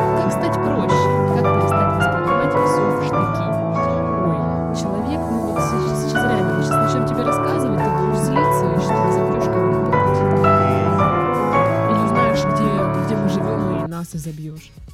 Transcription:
Already playing: D2 A2 F#3 A3 A4 B4 A5 B5
0.00 F#4
0.13 A3
0.26 F#3
0.41 A2
0.52 F#4
0.64 A3
0.78 F#3
0.89 G1 B4 B5
1.03 G4
1.17 G3
1.31 E3
1.44 G2 D5 D6
1.58 G4
1.71 G3 E5 E6
1.87 E3
2.00 G#1 F5 F6
2.14 F4
2.27 B3 C#5 C#6
2.42 D3
2.55 G#2 B4 B5
2.70 F4
2.84 B3
3.00 D3
3.11 A1 D5 D6
3.32 E4
3.47 A3
3.62 E3
3.76 E2 C#5 C#6
3.93 E4
4.10 A3
4.24 E3
4.40 E2
4.54 E4
4.70 A3
4.85 E3
4.99 E2
5.13 E4
5.29 A3
5.43 E3
5.56 D2 D5 D6
5.72 F#4
5.86 A3
6.02 D3
6.15 A2 F#5 F#6
6.30 F#4
6.44 A3
6.58 D3
6.71 A2 E5 E6
6.85 F#4
6.99 A3
7.15 D3
7.26 A2 D5 D6
7.41 F#4
7.55 A3
7.69 D3
7.77 D2 A5
7.81 A4
7.94 F#4
8.10 A3
8.23 F#3
8.36 A2 B4 B5
8.50 F#4
8.65 A3
8.77 F#3
8.89 A2 A4 A5
9.04 F#4
9.16 A3
9.29 F#3
9.41 A2
9.55 F#4
9.67 A3
9.81 F#3
9.92 G1 B4 B5
10.07 G4
10.20 G3
10.33 E3
10.44 G2 E5 E6
10.59 G4
10.72 G3
10.86 E3
10.98 G#1 D5 D6
11.11 F4
11.26 B3
11.39 G#3
11.53 A1 C#5 C#6
11.69 E4
11.85 A3
12.02 G3
12.15 D2 C#5 C#6
12.32 D4
12.47 A3
12.63 F#3
12.77 A2 D5 D6
12.94 D4
13.09 A3
13.25 F#3
13.40 A2
13.56 D4
13.72 A3

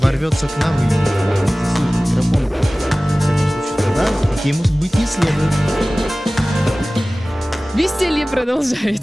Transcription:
0.03 kick, shaker
0.32 A#3 D4 F4 A4, kick, snare, shaker
0.48 closed hi-hat, shaker
0.61 G1, clap, shaker
0.78 closed hi-hat
0.90 A#3 D4 F4 A4, shaker
1.05 G2, closed hi-hat, shaker
1.19 shaker
1.35 closed hi-hat
1.47 A#1 A#3 D4 F4 A4, shaker
1.64 shaker
1.76 clap, closed hi-hat, shaker
1.92 A#3 D4 F4 A4, closed hi-hat
2.06 shaker
2.21 closed hi-hat, shaker
2.34 G1, kick, shaker
2.50 C2
2.63 A#3 D4 F4 A4, kick, snare, shaker
2.79 closed hi-hat, shaker
2.91 G1, clap, shaker
3.09 closed hi-hat
3.20 A#3 D4 F4 A4, shaker
3.37 closed hi-hat, shaker
3.49 shaker
3.66 closed hi-hat
3.78 G2 A#3 D4 F4 A4, shaker
3.94 G1, closed hi-hat, shaker
3.98 closed hi-hat
4.04 clap, closed hi-hat, shaker
4.08 closed hi-hat
4.13 closed hi-hat
4.17 closed hi-hat
4.23 A#3 D4 F4 A4, kick
4.32 closed hi-hat
4.36 snare, shaker
4.41 closed hi-hat
4.52 closed hi-hat, shaker
4.65 kick, shaker
4.81 closed hi-hat
4.84 closed hi-hat
4.88 closed hi-hat
4.90 closed hi-hat
4.92 A#3 D4 F4 A4, kick, snare, closed hi-hat, shaker
5.10 closed hi-hat, shaker
5.22 G1, clap, shaker
5.39 closed hi-hat
5.51 A#3 D4 F4 A4, snare, shaker
5.68 F1, closed hi-hat, shaker
5.80 snare, shaker
5.97 snare, closed hi-hat
6.09 A#3 D4 F4 C5, shaker
6.25 A#3 D4 F4 A#4, snare, closed hi-hat, shaker
6.28 closed hi-hat
6.33 closed hi-hat
6.37 G1, snare, clap, closed hi-hat, shaker
6.43 closed hi-hat
6.47 closed hi-hat
6.54 A#3 D4 F4 C5, closed hi-hat
6.66 A#1, mid tom, shaker
6.83 closed hi-hat, shaker
6.95 snare, crash, sub drop
7.24 G2 A#3 D4 F4 A4
7.41 closed hi-hat
7.53 clap
7.69 closed hi-hat
7.82 G2 A#3 D4 F4 A4
7.99 closed hi-hat
8.27 closed hi-hat

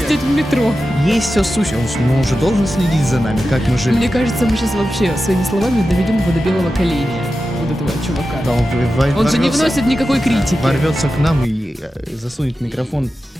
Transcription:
Already playing: D3 D5
0.00 D2 D3 F3 A3 C4 D4 A4
0.27 D2 F4
0.54 C4 E5, open hi-hat
0.81 A3 F5
1.10 D2 F4, snare, open hi-hat
1.25 snare
1.38 D3 F3 A3 C4 D4, kick
1.66 D2 D3 F3 A3 D4 E5, open hi-hat
1.95 D2 D3 F3 C4 D4 F4 A4
2.23 G1 G2 D3 F3 G3 A#3 D4 G4 D5, kick, open hi-hat
2.51 G1 F4
2.79 D4 G5, open hi-hat
3.07 A#3
3.37 G1 F4, snare, open hi-hat
3.64 D3 G3 A#3 D4 F5, kick
3.69 G2
3.92 G1 G2 D3 G3 A#3 F5, open hi-hat
3.96 D4
4.07 kick
4.20 D2 G2 D3 F3 A#3 D4 F4 G4
4.49 C2 C3 E3 G3 A#3 E4 G4 A#5, kick, open hi-hat
4.77 C2 G4
5.05 C4 A5, open hi-hat
5.34 A#3
5.61 C2 G4 G5, snare, open hi-hat
5.77 snare
5.89 C4 E4 E5, kick
5.93 C3 G3 A#3
6.18 C2 C3 G3 A#3 E4, open hi-hat
6.46 G2 C3 G3 A#3 E4 G4 E5
6.74 A#1 A#2 D3 F3 A#3 D4 A4 F5, kick, open hi-hat
6.78 D4
7.02 A#1 F4
7.32 D4, open hi-hat
7.86 A#1 F4, snare, open hi-hat
8.03 snare
8.15 A#2 D3 F3 A#3 D4 G5, kick
8.43 A#1 A#2 D3 F3 A#3, open hi-hat
8.47 D4 F5
8.59 kick
8.71 F2 A#2 D3 F3 A#3 D4 F4 A4
8.98 D2 D3 F3 C4 D4 A4 D5, kick, open hi-hat
9.03 F3 A3 D4
9.29 D2 F4
9.57 C4 E5, open hi-hat
9.84 A3 F5
10.12 D2 F4, snare, open hi-hat
10.42 D3 F3 A3 C4 D4, kick
10.69 D2 D3 F3 A3 E5, open hi-hat
10.73 D4
10.96 A1 D3 F3 C4 D4 F4 A4
11.25 G1 G2 D3 F3 G3 A#3 F4 D5, kick, open hi-hat
11.30 D4

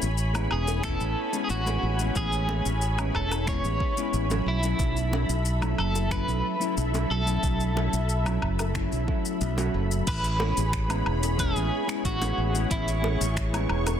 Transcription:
Already playing: C#5 G#5 B5
0.02 A1, shaker
0.18 shaker
0.34 G#3 B3 C#4 E4, low woodblock, shaker
0.51 E1 G#4, low woodblock
0.68 high bongo, shaker
0.83 A3 B3 C#4 E4 A4, finger snap, kick, shaker
1.00 A1, shaker
1.32 G#3 B3 C#4 E4, shaker
1.44 G#4
1.50 A1 F#4, shaker
1.65 G#3 B3 C#4 E4, high bongo, shaker
1.83 A1
1.99 G#3 B3 C#4 E4, shaker
2.16 A1 G#4, kick, shaker
2.33 shaker
2.48 G#3 B3 C#4 E4, high bongo
2.66 A1, shaker
2.82 shaker
2.97 G#3 B3 C#4 E4, low woodblock, shaker
3.14 E1 A4, kick, low woodblock
3.31 high bongo, low woodblock, shaker
3.46 G#3 B3 C#4 E4 C#5, finger snap, kick, shaker
3.64 A1, shaker
3.80 kick
3.97 G#3 B3 C#4 E4, shaker
4.14 A1, shaker
4.30 F#3 A3 C#4 E4, high bongo, shaker
4.46 B1 E4 A4 E5
4.62 F#3 A3 C#4 E4, shaker
4.79 B1, kick, shaker
4.97 shaker
5.11 F#3 A3 C#4 E4, high bongo
5.29 B1, shaker
5.45 shaker
5.61 F#3 A3 C#4 E4, low woodblock, shaker
5.78 F#1 A4, low woodblock
5.95 high bongo, shaker
6.10 F#3 A3 C#4 E4 B4, finger snap, kick, shaker
6.28 B1, shaker
6.59 F#3 A3 C#4 E4, shaker
6.77 B1, shaker
6.93 F#3 A3 C#4 E4, high bongo, shaker
7.10 B1 A4
7.25 F#3 A3 C#4 E4, shaker
7.43 B1, kick, shaker
7.60 shaker
7.75 F#3 A3 C#4 E4, high bongo
7.93 B1, shaker
8.09 shaker
8.25 F#3 A3 C#4 E4, low woodblock, shaker
8.42 F#1, kick, low woodblock
8.59 high bongo, low woodblock, shaker
8.74 F#3 A3 C#4 E4, finger snap, kick, shaker
8.92 B1, shaker
9.07 F#3 A3 C#4 E4, kick
9.25 shaker
9.41 B1, shaker
9.57 F#3 A3 C#4 F#4, high bongo, shaker
9.74 F#1
9.91 shaker
10.07 A1 G#4 B4 C#5 B5, kick, closed hi-hat, crash, shaker
10.24 closed hi-hat, shaker
10.39 G#3 B3 C#4 E4, high bongo
10.57 A1, closed hi-hat, shaker
10.73 finger snap, kick, closed hi-hat, shaker
10.88 G#3 B3 C#4 E4, closed hi-hat, low woodblock, shaker
11.06 E1, low woodblock
11.23 closed hi-hat, high bongo, shaker
11.37 G#3 B3 C#4 E4 G#4, kick, closed hi-hat, shaker
11.56 A1, shaker
11.87 G#3 B3 C#4 E4, finger snap, closed hi-hat, shaker
12.05 A1 F#4, kick, closed hi-hat, shaker
12.20 G#3 B3 C#4 E4, closed hi-hat, high bongo, shaker
12.38 A1
12.53 G#3 B3 C#4 E4, shaker
12.71 A1 E4 C#6, kick, closed hi-hat, shaker
12.88 closed hi-hat, shaker
13.02 G#3 B3 C#4 E4, high bongo
13.21 A1, closed hi-hat, shaker
13.37 finger snap, kick, closed hi-hat, shaker
13.53 G#3 B3 C#4 E4, closed hi-hat, low woodblock, shaker
13.69 E1, low woodblock
13.87 closed hi-hat, high bongo, low woodblock, shaker

